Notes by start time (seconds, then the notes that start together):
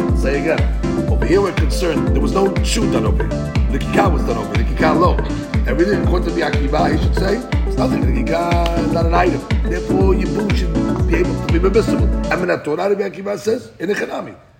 Already playing: G3 C4 E5
0.00 E4 F4
0.08 D2 F3 C4 G4 D5, kick, high conga, cabasa
0.23 A3, cabasa
0.34 F5, open hi-hat, low conga
0.48 high conga, cabasa
0.58 A3, finger snap, kick, cabasa
0.73 cabasa
0.83 D2 G3 C4 E4 F4, open hi-hat
0.97 D2 E4 D5, high conga, cabasa
1.08 kick, cabasa
1.21 D2 E4, cross-stick, cabasa
1.32 A1 D4, open hi-hat, high conga
1.46 cabasa
1.57 A3, finger snap, kick, cabasa
1.71 A3 C5, high conga, cabasa
1.82 C5, open hi-hat
1.95 D2 G3 C4 E4 F4, cabasa
2.07 D2 A4, kick, high conga, cabasa
2.21 A3, cabasa
2.31 C5, open hi-hat, low conga
2.45 cross-stick, high conga, cabasa
2.56 A3, finger snap, kick, cabasa
2.70 cabasa
2.81 D2 G3 C4 E4 F4, open hi-hat
2.95 D2 E4 A4, high conga, cabasa
3.06 kick, cabasa
3.20 A1 E4, cross-stick, cabasa
3.31 D2 D4, open hi-hat, high conga
3.45 cabasa
3.55 C2 A3, finger snap, kick, cabasa
3.70 A3, high conga, cabasa
3.81 D2, open hi-hat
3.94 G3 C4 E4 F4, low conga, cabasa
4.05 D2, kick, high conga, cabasa
4.19 A3, cabasa
4.30 F5, open hi-hat, low conga
4.44 high conga, cabasa
4.55 A3, finger snap, kick, cabasa
4.69 cabasa
4.79 D2 G3 C4 E4 F4, open hi-hat
4.94 D2 E4 D5, high conga, cabasa
5.04 kick, cabasa
5.18 D2 E4, cross-stick, cabasa
5.29 A1 D4, open hi-hat, high conga
5.43 cabasa
5.54 A3, finger snap, kick, cabasa
5.68 A3 C5, high conga, cabasa
5.79 C5, open hi-hat
5.92 D2 G3 C4 E4 F4, cabasa
6.03 D2, kick, high conga, cabasa
6.17 A3, cabasa
6.28 A4, open hi-hat, low conga
6.42 A4, cross-stick, high conga, cabasa
6.53 A3 A4, finger snap, kick, cabasa
6.67 open hi-hat, cabasa
6.78 D2 G3 C4 E4 F4, open hi-hat
6.92 D2 E4, kick, high conga, cabasa
7.03 kick, cabasa
7.17 A1 E4, cross-stick, cabasa
7.28 F4, open hi-hat, high conga
7.41 cabasa
7.52 D4, finger snap, kick, cabasa
7.66 G4, high conga, cabasa
7.77 C2 C4, open hi-hat
7.90 A3 C#4 D4 E4, low conga, cabasa
8.02 B1 D3 B3 A4 C#5 E5, kick, high conga, cabasa
8.15 A3, cabasa
8.27 D5, open hi-hat, low conga
8.41 high conga, cabasa
8.51 B3, finger snap, kick, cabasa
8.66 cabasa
8.76 B1 A3 B3 C#4 D4 E4, open hi-hat
8.90 B1 D4 B4, high conga, cabasa
9.01 kick, cabasa
9.15 B1 D4, cross-stick, cabasa
9.26 B2 C#4, open hi-hat, high conga
9.40 cabasa
9.51 A3, finger snap, kick, cabasa
9.65 A3 A4, high conga, cabasa
9.76 A4, open hi-hat
9.89 B1 A3 C#4 D4 E4, cabasa
10.00 B1 F#4, kick, high conga, cabasa
10.14 A3, cabasa
10.25 A4, open hi-hat, low conga
10.39 cross-stick, high conga, cabasa
10.50 B3, finger snap, kick, cabasa
10.64 cabasa
10.75 B1 A3 B3 C#4 D4 E4, open hi-hat
10.89 B1 D4 F#4, high conga, cabasa
10.99 kick, cabasa
11.13 B2 D4, cross-stick, cabasa
11.24 B1 C#4, open hi-hat, high conga
11.38 cabasa
11.49 A1 A3, finger snap, kick, cabasa
11.63 A3, high conga, cabasa
11.74 B1, open hi-hat
11.87 A3 C#4 D4 E4, low conga, cabasa
11.99 B1, kick, high conga, cabasa
12.12 A3, cabasa
12.24 D5, open hi-hat, low conga
12.37 high conga, cabasa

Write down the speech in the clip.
I'll say again. Over here, we're concerned. There was no shoe done over here. The kikah was done over here. The kikah alone. And really, according to Akiva, he should say it's nothing. The kikah is not an item. Therefore, boom should be able to be permissible. And Torah, Rabbi Akiva says in the Chanami.